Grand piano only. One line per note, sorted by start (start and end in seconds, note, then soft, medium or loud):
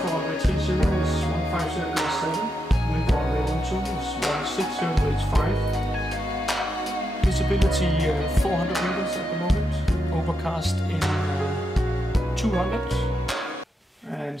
0.00 0.78 C#3 medium
0.00 0.78 C#4 medium
0.00 0.79 D#4 medium
0.00 0.80 F4 medium
0.00 0.81 B4 medium
0.79 3.03 D#3 medium
0.79 3.04 A#3 medium
0.79 3.05 D#4 medium
0.84 3.06 F#4 medium
0.84 0.91 B4 medium
0.92 3.10 C#5 medium
3.07 5.30 B2 medium
3.07 5.31 B3 medium
3.07 3.16 C#4 soft
3.11 5.33 A#4 medium
3.11 5.33 C#5 medium
3.17 5.32 D#4 medium
4.61 4.78 G#5 medium
4.79 4.96 F#5 medium
4.97 5.33 G#5 medium
5.33 7.57 G#3 medium
5.33 7.57 D#4 medium
5.33 7.58 F#4 medium
5.37 7.59 A#4 medium
5.37 7.59 B4 medium
7.59 9.83 C#3 medium
7.59 9.84 C#4 medium
7.59 9.84 F4 medium
7.64 9.85 B4 medium
7.64 7.70 C#5 medium
7.72 9.89 D#5 medium
9.88 10.97 F#3 soft
9.88 10.98 C#4 soft
9.88 10.98 F4 medium
11.02 11.41 F#4 medium
11.40 11.78 G#4 medium
11.77 12.16 F#4 medium
12.14 13.24 A#2 medium
12.14 13.24 C#4 soft
12.14 13.25 D#4 medium
12.14 12.54 B4 medium
12.53 12.72 C#5 loud
12.72 12.91 A#4 medium
12.91 13.29 B4 medium
13.29 13.64 C#5 medium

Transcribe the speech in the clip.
for runway three zero is one five zero degrees seven. Wind for runway one two is one six zero degrees five. Visibility uh, 400 meters at the moment. Overcast in uh, 200. And